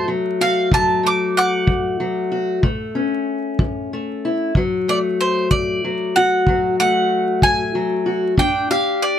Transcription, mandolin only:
0.41 F5
0.74 A5
1.07 D6
1.37 F#5 D6
4.89 D5
5.21 C5
5.51 D5
6.16 F#5
6.80 F#5
7.43 G#5
8.39 G5
8.71 F5
9.02 D5

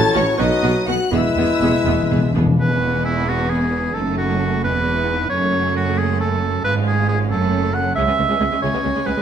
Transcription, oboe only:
Already playing: C#5
0.39 B4
1.12 B4
2.60 B4
3.05 E4
3.28 F#4
3.50 G#4
3.94 A4
4.18 F#4
4.64 B4
5.30 C#5
5.76 F#4
5.98 G#4
6.20 A4
6.64 B4
6.88 G#4
7.08 G#4
7.31 A4
7.74 F#5
7.96 E5
8.62 C#5
9.06 B4

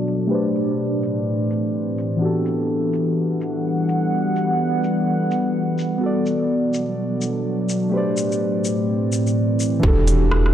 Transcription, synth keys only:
Already playing: B3 F#4 A4 D5
0.27 A3 G4 B4
0.33 C5 D5
2.17 E3 B3 D4
2.22 F#4 G4 A4
5.98 B3 F#4
6.03 A4 D5
7.89 A3 G4
7.93 B4 C5
7.97 D5
9.80 E3 D4
9.84 F#4 G4
9.88 A4

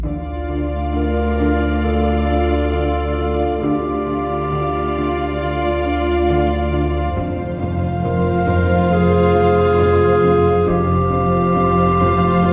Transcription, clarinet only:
0.95 A#4
1.84 A4
3.62 G4
5.41 F4
8.04 A#4
8.92 G#4
10.68 G4
12.45 F4

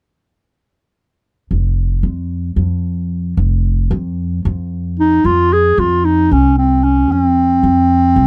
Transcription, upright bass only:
1.51 F1
2.03 F2
2.56 F2
3.37 F1
3.91 F2
4.45 F2
5.24 F2
5.78 F2
6.31 C2
7.10 F2
7.63 F2
8.16 C2

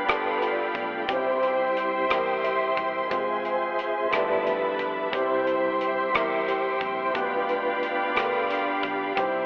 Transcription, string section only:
Already playing: D5 F5 G5 B5
1.09 C5 E5 C6
3.10 C5 G#5
4.12 E5 A5 B5
5.14 C5 G5 C6
7.15 D5 F5 B5
9.18 C5 E5 C6

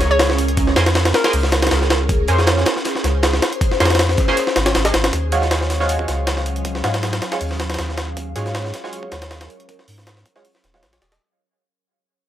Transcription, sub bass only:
0.01 C#2
0.76 F2
1.33 C#2
1.71 C#2
2.28 F2
3.04 C#2
3.80 F2
4.56 G#1
4.75 G#1
4.94 G#1
5.13 D#2
6.08 C#2
6.84 G#2
7.41 D#2
7.79 D#2
8.36 G#2
9.12 D#2
9.88 G#2
10.64 D#1
10.83 A#1
11.02 D#1

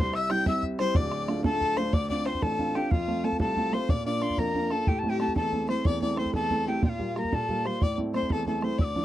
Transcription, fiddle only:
0.00 C5
0.14 E5
0.30 G5
0.46 E5
0.79 C5
0.96 D5
1.44 A4
1.77 C5
1.93 D5
2.09 D5
2.26 C5
2.42 A4
2.76 G4
2.92 F4
3.24 A4
3.40 A4
3.74 C5
3.90 D5
4.06 D5
4.39 A#4
4.71 A4
4.88 G4
5.09 G4
5.37 A4
5.69 C5
5.86 D5
6.02 D5
6.18 C5
6.34 A4
6.68 G4
6.83 F4
7.16 A#4
7.33 A4
7.65 C5
7.82 D5
8.14 C5
8.31 A4
8.46 A4
8.62 C5
8.79 D5

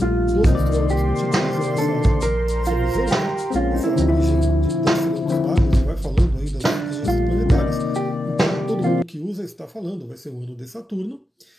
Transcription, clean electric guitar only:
0.02 F4
0.47 D#4
0.90 G4
1.34 G4
1.78 A4
2.23 A#4
2.67 F4
3.11 G4
3.56 F4
3.74 D#4
3.84 E4
6.64 D4
7.08 F4
7.52 D#4
7.96 G4
8.40 G4
8.84 F4

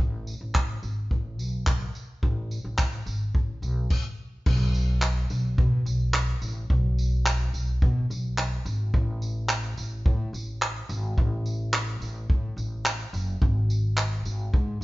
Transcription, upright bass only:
0.00 A1
0.41 A1
0.83 G#1
1.11 A1
1.39 B1
2.23 A1
2.64 A1
3.06 G#1
3.34 A1
3.62 B1
4.46 B1
5.30 B1
5.58 B2
5.86 B1
6.42 A1
6.70 B1
7.54 B1
7.82 B2
8.10 B1
8.65 G#1
8.94 A1
9.78 A1
10.06 A2
10.33 A1
10.89 G#1
11.18 A1
12.01 A1
12.30 A2
12.57 A1
13.13 F#1
13.42 G#1
14.25 G#1
14.53 G#2

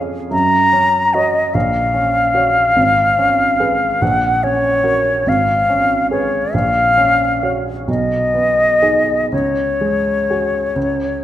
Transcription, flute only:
0.32 A#5
1.14 D#5
1.54 F5
4.02 F#5
4.43 C#5
5.29 F5
6.11 C#5
6.54 F5
7.88 D#5
9.32 C#5

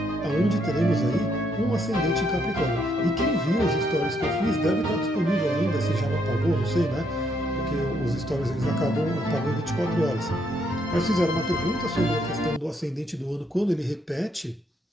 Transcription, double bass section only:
Already playing: G#1
0.30 A1
0.71 A1
1.11 A1
1.53 A1
1.94 C2
2.15 C2
2.35 C2
2.55 C2
2.76 C2
2.97 C2
3.18 C2
3.59 D#2
3.80 D#2
4.01 D#2
4.21 D#2
4.43 D#2
4.64 D#2
4.84 D#2
5.25 G#1
6.93 C2
8.62 A1
8.83 A1
9.04 A1
9.24 A1
9.46 A1
9.67 A1
9.88 A1
10.09 A1
10.29 F1
10.50 F1
10.71 F1
10.92 F1
11.13 F1
11.34 F1
11.54 F1
11.75 F1
11.96 A#1
12.17 A#1
12.38 A#1

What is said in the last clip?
aonde teremos aí um ascendente em Capricórnio. E quem viu os stories que eu fiz deve estar disponível ainda, se já não apagou, não sei, né? Porque os stories eles acabam apagam em 24 horas. Mas fizeram uma pergunta sobre a questão do ascendente do ano quando ele repete.